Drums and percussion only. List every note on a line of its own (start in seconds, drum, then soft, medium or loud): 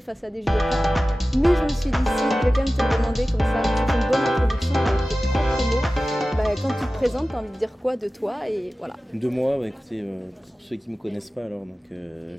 0.47 kick loud
0.60 closed hi-hat medium
0.60 high woodblock medium
0.72 open hi-hat loud
0.84 closed hi-hat medium
0.96 kick loud
0.96 clap loud
1.09 closed hi-hat soft
1.20 open hi-hat loud
1.33 closed hi-hat medium
1.45 kick loud
1.69 open hi-hat loud
1.82 closed hi-hat medium
1.93 kick loud
1.93 clap loud
2.06 closed hi-hat medium
2.18 open hi-hat loud
2.31 closed hi-hat medium
2.42 kick loud
2.55 closed hi-hat medium
2.55 high woodblock medium
2.67 open hi-hat loud
2.79 closed hi-hat medium
2.79 high woodblock medium
2.91 kick loud
2.91 clap loud
3.04 closed hi-hat soft
3.15 open hi-hat loud
3.28 closed hi-hat medium
3.40 kick loud
3.64 open hi-hat loud
3.77 closed hi-hat medium
3.89 kick loud
3.89 clap loud
4.01 closed hi-hat medium
4.13 open hi-hat loud
4.26 closed hi-hat medium
4.37 kick loud
4.50 closed hi-hat soft
4.50 high woodblock medium
4.62 open hi-hat loud
4.74 closed hi-hat medium
4.86 kick loud
4.86 clap loud
4.99 closed hi-hat soft
5.10 open hi-hat loud
5.23 closed hi-hat medium
5.35 kick loud
5.59 open hi-hat loud
5.72 closed hi-hat medium
5.84 kick loud
5.84 clap loud
5.96 closed hi-hat medium
6.08 open hi-hat loud
6.21 closed hi-hat medium
6.32 kick loud
6.45 closed hi-hat soft
6.45 high woodblock medium
6.57 open hi-hat loud
6.70 closed hi-hat medium
6.70 high woodblock medium
6.81 kick loud
6.81 clap loud
6.94 closed hi-hat soft
7.06 open hi-hat loud
7.18 closed hi-hat medium
7.30 kick loud
7.54 open hi-hat loud
7.67 closed hi-hat medium
7.79 kick loud
7.79 clap loud
7.92 closed hi-hat soft
8.03 open hi-hat loud
8.16 closed hi-hat medium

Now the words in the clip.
face à des judokas? Mais je me suis dit, si, je vais quand même te le demander comme ça, ça fait une bonne introduction qu'avec tes propres mots, bah, quand tu te présentes, tu as envie de dire quoi de toi et voilà. De moi, bah, écoutez, euh, pour ceux qui ne me connaissent pas, alors donc, euh,